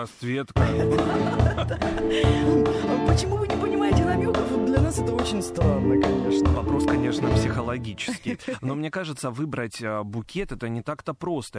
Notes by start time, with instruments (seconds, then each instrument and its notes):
0.56 nylon-string guitar A2 E3 A3 C#4 E4 A4, cajon bass
0.77 cajon slap
0.97 nylon-string guitar A3 C#4 E4 A4, cajon slap
1.05 nylon-string guitar E3 A3 C#4 E4 A4
1.09 nylon-string guitar E3 A3 C#4 E4 A4
1.14 nylon-string guitar E3 A3 C#4 E4 A4
1.18 nylon-string guitar A2 E3 A3 C#4 E4 A4
1.39 muted nylon-string guitar stroke, cajon bass
1.81 nylon-string guitar A3 C#4 E4 A4, cajon slap
2.03 nylon-string guitar A3 C#4 E4 A4
2.23 nylon-string guitar D3 A3 D4 F4 A4, cajon bass
2.46 cajon slap
2.65 nylon-string guitar D4 F4 A4, cajon slap
2.73 nylon-string guitar A3 D4 F4 A4
2.77 nylon-string guitar A3 D4 F4 A4
2.82 nylon-string guitar A3 D4 F4 A4
2.87 nylon-string guitar D3 A3 D4 F4 A4
3.08 muted nylon-string guitar stroke, cajon bass
3.49 nylon-string guitar A3 D4 F4 A4, cajon slap
3.70 nylon-string guitar D4 F4 A4, cajon slap
3.90 nylon-string guitar F3 A3 C4 F4 A4, cajon bass
4.12 nylon-string guitar C4 F4 A4
4.34 nylon-string guitar A3 C4 F4 A4, cajon slap
4.54 nylon-string guitar C4 F4 A4
4.76 muted nylon-string guitar stroke, cajon bass
4.97 nylon-string guitar C4 F4 A4
5.19 cajon slap
5.40 cajon slap
5.61 nylon-string guitar G3 D4 G4 A#4, cajon bass
5.82 nylon-string guitar D4 G4 A#4
6.02 nylon-string guitar G3 D4 G4 A#4, cajon slap
6.24 nylon-string guitar D4 G4 A#4
6.45 muted nylon-string guitar stroke, cajon bass, cajon slap
6.66 nylon-string guitar A3 D4 E4 A4
6.88 cajon slap
7.10 cajon slap
7.17 nylon-string guitar E3 A3 C#4 E4 A4
7.22 nylon-string guitar E3 A3 C#4 E4 A4
7.26 nylon-string guitar E3 A3 C#4 E4 A4
7.30 nylon-string guitar A2 E3 A3 C#4 E4 A4, cajon bass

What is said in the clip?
расцветка? Почему вы не понимаете намеков? Для нас это очень странно, конечно. Вопрос, конечно, психологический. Но мне кажется, выбрать а, букет это не так-то просто.